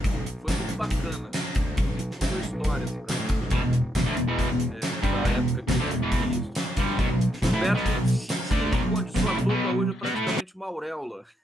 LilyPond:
<<
  \new Staff \with { instrumentName = "Distorted electric guitar" } { \clef bass \time 4/4 \key b \mixolydian \tempo 4 = 138 r1 | r1 | <e, b,>16 <e, b,>8 r16 <e, b,>16 <d a>16 <e, b,>16 <e, b, e>8 <e, b,>8 r8. <g, d g>8 | <e, b,>16 <e, b,>8 r16 <e, b,>16 <d a>16 <e, b,>16 <e, b, e>8 <e, b,>8 r8. <g, d g>8 |
<b, fis>16 <b, fis>8 r16 <b, fis>16 <a e'>16 <b, fis>16 <b, fis b>8 <b, fis>8 r8. <d a d'>8 | <b, fis>16 <b, fis>8 r16 <b, fis>16 <a e'>16 <b, fis>16 <b, fis b>8 <b, fis>8 r16 <b fis'>16 <a e' a'>8 r16 | }
  \new Staff \with { instrumentName = "Picked electric bass" } { \clef bass \time 4/4 \key b \mixolydian b,,16 b,,8 r16 b,,16 a,16 b,,16 b,,8 b,,8 r8. d,8 | b,,16 b,,8 r16 b,,16 a,16 b,,16 b,,8 b,,8 r16 b,16 a,8 b,,16 | e,,16 e,,8 r16 e,,16 d,16 e,,16 e,,8 e,,8 r8. g,,8 | e,,16 e,,8 r16 e,,16 d,16 e,,16 e,,8 e,,8 r8. g,,8 |
b,,16 b,,8 r16 b,,16 a,16 b,,16 b,,8 b,,8 r8. d,8 | b,,16 b,,8 r16 b,,16 a,16 b,,16 b,,16 r2 | }
  \new DrumStaff \with { instrumentName = "Drums" } \drummode { \time 4/4 <hh bd>8 hh8 <hh bd sn tamb>8 hh16 sn16 <hh bd>8 hh8 <hh sn tamb>8 <hh bd>8 | <hh bd>8 hh16 sn16 <hh bd sn tamb>8 hh8 <hh bd>8 hh8 <hh sn tamb>8 <hh bd>8 | <hh bd>8 hh8 <hh bd sn tamb>8 hh8 <hh bd>8 hh8 <hh sn tamb>8 <hh bd>8 | <hh bd>8 hh8 <hh bd sn tamb>8 hh8 <hh bd>8 hh8 <hh sn tamb>8 <hh bd>8 |
<hh bd>8 hh16 sn16 <hh bd sn tamb>8 hh16 sn16 <hh bd>8 hh8 <hh sn tamb>8 <hh bd>8 | <hh bd>8 hh8 <hh bd sn tamb>8 hh8 r4 sn8 sn16 sn16 | }
>>